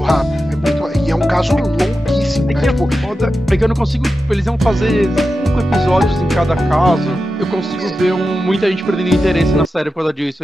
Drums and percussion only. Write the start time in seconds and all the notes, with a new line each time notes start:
0.10 kick, closed hi-hat, crash
0.39 closed hi-hat
0.52 closed hi-hat
0.66 snare, clap, closed hi-hat
0.95 kick, closed hi-hat
1.09 snare, closed hi-hat
1.23 closed hi-hat
1.37 closed hi-hat
1.50 kick, closed hi-hat
1.65 closed hi-hat
1.79 snare, clap, closed hi-hat
1.93 closed hi-hat
2.08 closed hi-hat
2.21 closed hi-hat
2.35 closed hi-hat
2.64 kick, closed hi-hat
2.78 closed hi-hat
2.92 snare, clap, closed hi-hat
3.20 closed hi-hat
3.34 snare, closed hi-hat
3.48 kick, closed hi-hat
3.62 closed hi-hat
3.76 closed hi-hat
3.90 closed hi-hat
4.05 snare, clap, closed hi-hat
4.19 closed hi-hat
4.33 closed hi-hat
4.47 closed hi-hat
4.61 kick, closed hi-hat
4.90 closed hi-hat
5.04 closed hi-hat
5.18 snare, clap, closed hi-hat
5.46 kick, closed hi-hat
5.60 snare, closed hi-hat
5.75 closed hi-hat
5.88 closed hi-hat
6.02 kick, closed hi-hat
6.16 closed hi-hat
6.30 snare, clap, closed hi-hat
6.45 closed hi-hat
6.59 closed hi-hat
6.73 closed hi-hat
9.12 kick, crash, ride
9.40 kick, ride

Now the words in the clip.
rápido. É muito E é um caso longuíssimo, É né? que, Tipo, é foda, é que eu não consigo. Eles iam fazer cinco episódios em cada caso. Eu consigo É. ver um- muita gente perdendo interesse na série por causa disso.